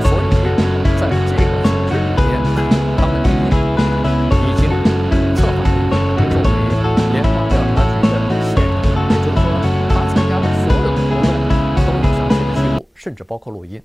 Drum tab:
HH |x-x-x-x-x-x-x-x-|x-x-x-x-x-x-x-x-|x-x-x-x-x-x-----|x-x-x-x-x-x-x-x-|
SD |--o-o-------o---|--o-o-------o---|----o-------o---|----o-------o---|
T2 |----------------|----------------|--------------o-|----------------|
FT |----------------|----------------|---------------o|----------------|
BD |o-o---o---o-----|o-----o-o-o-----|o-o---o-o-o-----|o-----o-o-o-----|

HH |x-x-x-x-x-x-x-x-|x-x-x-x-x-x-x-x-|
SD |----o-------o---|----o-------o---|
T2 |----------------|----------------|
FT |----------------|----------------|
BD |o-o---o---o-----|o-----o-o-o-----|